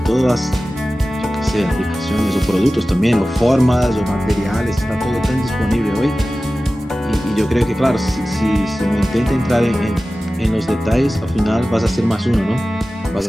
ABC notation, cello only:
X:1
M:4/4
L:1/8
Q:"Swing 16ths" 1/4=127
K:F#m
V:1 name="Cello"
F,3 A, A,3 B, | C4 z4 | F,3 A, A,3 B, | C4 z4 |
F,3 A,2 A,2 G,- | G,2 F,2 E,3 z | F,3 G, A,3 F, |]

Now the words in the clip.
todas las, yo qué sé, aplicaciones o productos también, o formas o materiales, está todo tan disponible hoy. Y, y yo creo que, claro, si, si, si no intenta entrar en, en los detalles, al final vas a ser más uno, ¿no? Vas